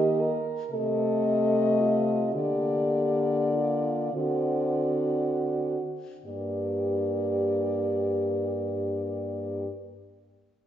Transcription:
0.00 0.42 D#3 medium
0.00 0.40 A#3 medium
0.00 0.22 G4 medium
0.00 0.40 D#5 medium
0.20 0.75 A#4 medium
0.71 2.35 C3 medium
0.71 2.30 A3 medium
0.71 1.81 A4 medium
0.71 2.29 D#5 medium
1.80 2.36 F4 medium
2.34 4.12 D3 medium
2.34 4.11 A#3 soft
2.34 3.51 G4 medium
2.34 4.11 D5 medium
3.52 4.16 F4 medium
4.13 5.77 D3 soft
4.13 5.78 C4 soft
4.13 6.10 F#4 medium
4.13 5.78 D5 medium
6.26 9.68 G2 soft
6.26 9.68 A#3 soft
6.26 9.69 G4 soft
6.26 9.69 D5 soft

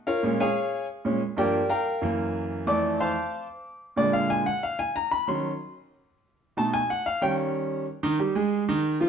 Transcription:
0.07 0.38 F4 medium
0.07 0.37 A#4 medium
0.07 0.38 C#5 medium
0.07 0.37 F5 medium
0.23 0.45 A#2 medium
0.23 0.45 G#3 medium
0.23 0.46 C#4 medium
0.40 0.86 G#4 medium
0.40 0.86 C#5 medium
0.40 0.86 F5 medium
0.40 0.86 G#5 medium
1.05 1.19 A#2 medium
1.05 1.20 G#3 soft
1.05 1.20 C#4 medium
1.37 1.59 G2 medium
1.37 1.59 F3 medium
1.37 1.59 A#3 medium
1.37 1.68 G4 medium
1.37 1.68 A#4 medium
1.37 1.68 D5 medium
1.37 1.68 G5 medium
1.70 2.15 A#4 medium
1.70 2.00 F5 medium
1.70 2.00 G5 medium
1.70 2.15 A#5 medium
2.01 2.64 F#2 medium
2.01 2.64 E3 medium
2.01 2.65 A#3 medium
2.67 3.13 F2 medium
2.67 3.14 E3 soft
2.67 3.14 A3 medium
2.67 2.98 D5 medium
2.67 2.98 D6 medium
3.00 3.46 C5 medium
3.00 3.46 F5 medium
3.00 3.46 A5 medium
3.00 3.46 C6 medium
3.96 4.43 A#2 medium
3.96 4.44 D3 soft
3.96 4.44 G#3 medium
3.96 4.13 D5 medium
4.13 4.29 F5 loud
4.30 4.46 G#5 loud
4.46 4.62 F#5 medium
4.63 4.79 F5 medium
4.79 4.95 G#5 medium
4.96 5.11 A#5 loud
5.11 5.27 B5 loud
5.27 5.49 D#3 medium
5.27 5.49 F#3 soft
5.27 5.50 C#4 medium
5.27 5.73 C6 medium
6.57 6.79 B2 medium
6.57 6.79 A3 medium
6.57 6.79 D#4 medium
6.57 6.73 A5 medium
6.74 6.89 G#5 loud
6.90 7.06 F#5 medium
7.06 7.22 F5 loud
7.21 7.84 D#3 medium
7.21 7.84 G3 medium
7.21 7.84 C#4 medium
7.21 7.32 G5 loud
8.03 8.17 D#3 medium
8.03 8.17 D#4 medium
8.19 8.33 G3 medium
8.19 8.33 G4 medium
8.35 8.62 G#3 medium
8.35 8.63 G#4 medium
8.69 8.95 D#3 medium
8.69 8.95 D#4 medium
9.00 9.08 F3 medium
9.00 9.08 F4 medium

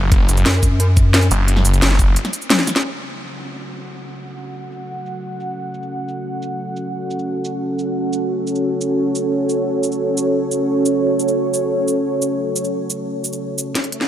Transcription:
0.00 0.10 F#1 loud
0.12 0.27 F#1 loud
0.12 kick loud
0.12 closed hi-hat loud
0.29 0.44 F#1 loud
0.29 closed hi-hat medium
0.29 shaker medium
0.37 closed hi-hat soft
0.37 shaker soft
0.46 1.30 F#2 loud
0.46 snare loud
0.46 closed hi-hat medium
0.63 kick medium
0.63 closed hi-hat medium
0.63 shaker medium
0.80 closed hi-hat loud
0.97 kick loud
0.97 closed hi-hat medium
0.97 shaker medium
1.14 snare loud
1.14 closed hi-hat loud
1.22 closed hi-hat soft
1.31 1.64 F#1 loud
1.31 closed hi-hat medium
1.31 shaker medium
1.48 closed hi-hat loud
1.57 snare soft
1.65 1.81 F#1 loud
1.65 closed hi-hat medium
1.65 shaker medium
1.74 closed hi-hat soft
1.74 shaker soft
1.82 2.16 F#1 loud
1.82 snare loud
1.82 closed hi-hat medium
1.91 snare soft
1.99 kick medium
1.99 closed hi-hat medium
1.99 shaker medium
2.16 closed hi-hat loud
2.25 snare soft
2.25 closed hi-hat soft
2.33 closed hi-hat medium
2.33 shaker medium
2.42 shaker soft
2.50 snare loud
2.50 closed hi-hat loud
2.50 high tom medium
2.59 snare medium
2.59 closed hi-hat soft
2.67 snare soft
2.67 closed hi-hat medium
2.67 shaker medium
2.76 snare medium
2.84 13.71 C#4 medium
2.84 13.71 F#4 medium
2.84 13.71 A4 medium
2.84 8.28 F#5 medium
3.01 shaker medium
3.10 shaker soft
3.36 shaker medium
3.70 shaker medium
4.04 shaker medium
4.38 shaker medium
4.46 shaker soft
4.72 shaker medium
5.06 shaker medium
5.40 shaker medium
5.74 shaker medium
5.83 shaker soft
6.08 shaker medium
6.42 shaker medium
6.76 shaker medium
7.11 shaker medium
7.19 shaker soft
7.45 shaker medium
7.79 shaker medium
8.13 shaker medium
8.30 13.73 C#5 medium
8.47 shaker medium
8.55 shaker soft
8.81 shaker medium
9.15 shaker medium
9.49 shaker medium
9.83 shaker medium
9.92 shaker soft
10.17 shaker medium
10.52 shaker medium
10.86 shaker medium
11.20 shaker medium
11.28 shaker soft
11.54 shaker medium
11.88 shaker medium
12.22 shaker medium
12.56 shaker medium
12.64 shaker soft
12.90 shaker medium
13.24 shaker medium
13.33 shaker soft
13.58 shaker medium
13.75 14.07 C#4 medium
13.75 14.07 F#4 medium
13.75 14.07 A4 medium
13.75 14.07 F#5 medium
13.75 kick medium
13.75 snare soft
13.75 closed hi-hat medium
13.75 riser medium
13.84 closed hi-hat soft
13.92 closed hi-hat medium
14.01 snare soft

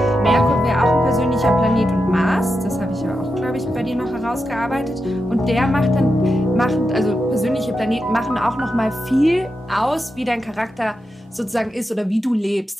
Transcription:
0.00 0.22 G#1 soft
0.00 0.28 D#2 soft
0.00 0.28 F#3 soft
0.00 0.28 B3 soft
0.00 0.28 D#4 soft
0.00 0.15 F#4 soft
0.00 0.28 G#4 soft
0.00 0.24 B4 soft
0.00 0.22 C#5 soft
0.00 0.28 D#5 medium
0.00 0.28 F#5 soft
0.00 0.26 G#5 medium
0.00 0.22 A#5 soft
0.00 0.25 B5 medium
0.00 0.25 C#6 medium
0.00 0.29 D#6 medium
0.00 0.28 F#6 medium
0.25 1.41 E2 soft
0.25 0.79 B4 soft
0.25 0.79 E5 soft
0.25 0.79 G#5 soft
0.25 0.83 B5 medium
0.54 1.01 B2 soft
0.82 1.31 E3 soft
0.82 1.40 A#4 soft
0.82 1.40 D#5 soft
0.82 1.40 F#5 soft
0.82 1.43 A#5 medium
1.13 1.44 B3 soft
1.43 5.34 B1 soft
1.43 4.65 B4 soft
1.43 4.65 E5 soft
1.43 4.65 G#5 soft
1.43 4.68 B5 medium
1.76 2.26 F#2 soft
2.07 2.57 F#3 soft
2.39 2.89 A#3 soft
2.70 3.21 C#4 soft
3.01 3.53 D#4 soft
3.34 3.86 F#4 soft
3.66 4.20 D#4 soft
3.99 4.55 F#4 soft
4.34 4.91 C#4 soft
4.69 5.25 A#3 soft
5.05 5.38 F#3 soft
5.38 8.56 B1 soft
5.57 8.74 F#2 soft
5.78 8.95 B2 soft
5.99 9.17 D#3 soft
6.22 9.39 F#3 soft
6.45 9.62 B3 soft
6.70 9.87 D#4 soft
6.94 10.11 F#4 soft
7.20 10.37 B4 soft
7.47 10.64 D#5 soft
7.74 10.79 F#5 soft
8.02 10.79 B5 soft
8.30 10.79 D#6 soft
8.59 10.79 F#6 soft

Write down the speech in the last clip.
Merkur mhm. wäre auch ein persönlicher Planet und Mars, das habe ich ja auch, glaube ich, bei mhm. dir noch herausgearbeitet. Und der macht dann, machen, also persönliche Planeten machen auch nochmal viel aus, wie dein Charakter sozusagen ist oder wie du lebst.